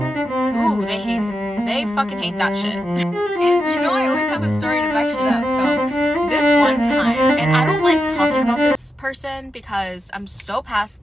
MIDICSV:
0, 0, Header, 1, 2, 480
1, 0, Start_track
1, 0, Key_signature, -3, "minor"
1, 0, Tempo, 519931
1, 1204, Time_signature, 3, 2, 24, 8
1, 3126, Tempo, 499168
1, 6486, Tempo, 514139
1, 8233, End_track
2, 0, Start_track
2, 0, Title_t, "Cello"
2, 0, Program_c, 0, 42
2, 12, Note_on_c, 0, 63, 49
2, 128, Note_off_c, 0, 63, 0
2, 144, Note_on_c, 0, 62, 58
2, 188, Note_off_c, 0, 62, 0
2, 265, Note_on_c, 0, 60, 60
2, 489, Note_off_c, 0, 60, 0
2, 492, Note_on_c, 0, 58, 60
2, 604, Note_off_c, 0, 58, 0
2, 615, Note_on_c, 0, 56, 53
2, 728, Note_off_c, 0, 56, 0
2, 735, Note_on_c, 0, 55, 53
2, 967, Note_off_c, 0, 55, 0
2, 970, Note_on_c, 0, 58, 58
2, 1084, Note_off_c, 0, 58, 0
2, 1087, Note_on_c, 0, 56, 48
2, 1200, Note_on_c, 0, 55, 58
2, 1207, Note_off_c, 0, 56, 0
2, 1445, Note_off_c, 0, 55, 0
2, 1452, Note_on_c, 0, 58, 50
2, 1686, Note_off_c, 0, 58, 0
2, 1694, Note_on_c, 0, 56, 48
2, 1922, Note_off_c, 0, 56, 0
2, 1926, Note_on_c, 0, 55, 51
2, 2039, Note_off_c, 0, 55, 0
2, 2044, Note_on_c, 0, 53, 55
2, 2153, Note_on_c, 0, 55, 55
2, 2157, Note_off_c, 0, 53, 0
2, 2389, Note_off_c, 0, 55, 0
2, 2409, Note_on_c, 0, 56, 64
2, 2519, Note_on_c, 0, 55, 57
2, 2526, Note_off_c, 0, 56, 0
2, 2637, Note_on_c, 0, 53, 57
2, 2642, Note_off_c, 0, 55, 0
2, 2882, Note_off_c, 0, 53, 0
2, 2900, Note_on_c, 0, 68, 56
2, 3009, Note_on_c, 0, 67, 59
2, 3012, Note_off_c, 0, 68, 0
2, 3127, Note_off_c, 0, 67, 0
2, 3134, Note_on_c, 0, 65, 63
2, 3354, Note_on_c, 0, 63, 60
2, 3369, Note_off_c, 0, 65, 0
2, 3480, Note_off_c, 0, 63, 0
2, 3491, Note_on_c, 0, 62, 59
2, 3605, Note_on_c, 0, 60, 66
2, 3612, Note_off_c, 0, 62, 0
2, 3850, Note_off_c, 0, 60, 0
2, 3850, Note_on_c, 0, 63, 73
2, 3973, Note_off_c, 0, 63, 0
2, 3987, Note_on_c, 0, 62, 49
2, 4099, Note_on_c, 0, 44, 61
2, 4102, Note_off_c, 0, 62, 0
2, 4333, Note_off_c, 0, 44, 0
2, 4347, Note_on_c, 0, 63, 56
2, 4576, Note_off_c, 0, 63, 0
2, 4583, Note_on_c, 0, 62, 65
2, 4819, Note_off_c, 0, 62, 0
2, 4827, Note_on_c, 0, 60, 76
2, 4939, Note_off_c, 0, 60, 0
2, 4957, Note_on_c, 0, 58, 62
2, 5067, Note_off_c, 0, 58, 0
2, 5084, Note_on_c, 0, 60, 68
2, 5297, Note_on_c, 0, 62, 77
2, 5311, Note_off_c, 0, 60, 0
2, 5416, Note_off_c, 0, 62, 0
2, 5426, Note_on_c, 0, 60, 58
2, 5471, Note_off_c, 0, 60, 0
2, 5556, Note_on_c, 0, 62, 64
2, 5777, Note_off_c, 0, 62, 0
2, 5797, Note_on_c, 0, 65, 65
2, 5903, Note_off_c, 0, 65, 0
2, 5927, Note_on_c, 0, 63, 76
2, 6024, Note_on_c, 0, 62, 85
2, 6026, Note_off_c, 0, 63, 0
2, 6255, Note_off_c, 0, 62, 0
2, 6256, Note_on_c, 0, 60, 69
2, 6371, Note_off_c, 0, 60, 0
2, 6392, Note_on_c, 0, 58, 64
2, 6496, Note_off_c, 0, 58, 0
2, 6508, Note_on_c, 0, 62, 82
2, 6615, Note_off_c, 0, 62, 0
2, 6636, Note_on_c, 0, 58, 75
2, 6738, Note_off_c, 0, 58, 0
2, 6749, Note_on_c, 0, 60, 87
2, 6857, Note_off_c, 0, 60, 0
2, 6872, Note_on_c, 0, 62, 74
2, 6985, Note_off_c, 0, 62, 0
2, 6990, Note_on_c, 0, 51, 73
2, 7221, Note_off_c, 0, 51, 0
2, 7228, Note_on_c, 0, 67, 73
2, 7341, Note_off_c, 0, 67, 0
2, 7355, Note_on_c, 0, 65, 84
2, 7455, Note_on_c, 0, 63, 75
2, 7461, Note_off_c, 0, 65, 0
2, 7691, Note_off_c, 0, 63, 0
2, 7699, Note_on_c, 0, 62, 74
2, 7811, Note_off_c, 0, 62, 0
2, 7833, Note_on_c, 0, 60, 71
2, 7938, Note_off_c, 0, 60, 0
2, 7946, Note_on_c, 0, 58, 77
2, 8055, Note_off_c, 0, 58, 0
2, 8070, Note_on_c, 0, 62, 75
2, 8176, Note_off_c, 0, 62, 0
2, 8191, Note_on_c, 0, 60, 73
2, 8233, Note_off_c, 0, 60, 0
2, 8233, End_track
0, 0, End_of_file